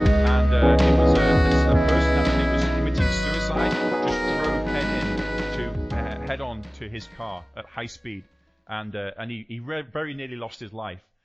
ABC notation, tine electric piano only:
X:1
M:4/4
L:1/16
Q:"Swing 16ths" 1/4=82
K:C#dor
V:1 name="Tine electric piano"
z3 [E,B,CG]2 [E,B,CG]8- [E,B,CG]3 | z3 [F,B,DG]2 [F,B,DG]8- [F,B,DG]3 | [E,B,CG]2 z12 z2 |]